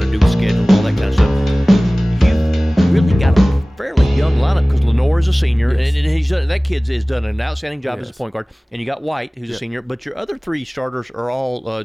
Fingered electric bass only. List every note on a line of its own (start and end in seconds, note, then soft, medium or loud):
0.00 0.14 C2 loud
0.21 0.62 A#1 loud
0.70 0.93 G#1 loud
0.96 1.15 C2 loud
1.18 1.61 C#2 loud
1.69 2.14 A#1 medium
2.22 2.69 D#2 loud
2.77 3.05 F2 loud
3.10 3.32 C2 medium
3.37 3.56 C#2 medium
3.97 7.54 C#2 loud